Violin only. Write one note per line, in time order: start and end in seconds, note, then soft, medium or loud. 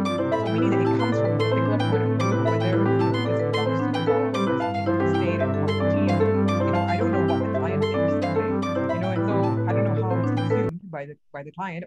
0.05 0.15 D6 medium
0.32 0.42 B5 medium
0.46 0.55 G5 medium
0.86 0.96 A5 medium
0.99 1.09 C6 medium
1.40 1.49 C6 medium
1.79 1.89 G5 medium
2.20 2.29 D6 medium
2.47 2.57 B5 medium
2.60 2.70 G5 medium
3.00 3.10 A5 medium
3.14 3.23 C6 loud
3.53 3.63 C6 loud
3.94 4.04 G5 medium
4.34 4.44 D6 loud
4.61 4.71 A5 medium
4.74 4.84 F5 medium
5.14 5.24 G5 medium
5.68 5.78 C6 medium
6.08 6.18 F5 medium
6.48 6.58 D6 medium
6.74 6.84 A5 medium
6.88 6.98 F5 medium
7.29 7.38 G5 medium
7.82 7.92 C6 medium
8.22 8.32 F5 medium
8.62 8.72 D6 medium
8.89 8.99 B5 medium
9.03 9.13 G5 medium
9.43 9.53 A5 medium
10.37 10.47 G5 medium